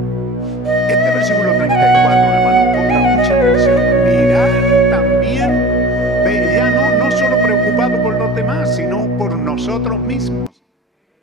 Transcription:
0.00 10.46 B1 medium
0.00 10.46 B2 medium
0.66 1.65 D#5 medium
1.69 1.77 G#5 medium
1.75 2.09 F#5 medium
1.94 9.78 C#5 medium
2.10 2.75 F#5 medium
2.74 2.91 D#5 medium
2.90 3.06 G#5 medium
3.05 3.17 F#5 medium
3.17 3.32 D#5 medium
3.31 3.43 C#5 medium
3.42 3.56 B4 medium
3.55 3.68 D#5 medium
3.66 3.79 C#5 medium
3.77 3.94 D#5 medium
3.92 5.21 C#5 medium
5.40 5.45 F#5 soft
5.45 8.95 D#5 medium
5.45 5.50 F#5 medium

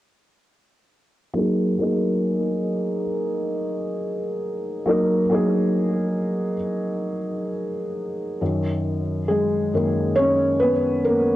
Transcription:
1.34 1.67 F#3 medium
1.34 1.68 A#3 medium
1.34 1.69 D#4 medium
1.38 1.69 G#4 medium
1.78 3.01 F#3 medium
1.78 3.02 A#3 medium
1.78 3.02 D#4 medium
1.83 3.03 G#4 medium
4.86 5.20 F#3 medium
4.86 5.20 A#3 medium
4.86 5.21 D#4 medium
4.90 5.22 A#4 medium
5.30 6.53 F#3 medium
5.30 6.54 A#3 medium
5.30 6.55 D#4 medium
5.34 6.55 G#4 medium
8.41 9.72 F#2 medium
8.41 9.72 D#3 soft
8.41 11.36 F#3 medium
9.28 10.14 G#3 medium
9.28 10.19 G#4 medium
9.73 10.13 F#2 soft
9.73 10.14 D#3 soft
9.73 10.14 A#3 medium
10.15 10.59 C#4 medium
10.15 10.57 C#5 medium
10.59 10.72 B3 medium
10.59 10.70 B4 medium
11.05 11.36 A#3 medium
11.05 11.36 A#4 medium

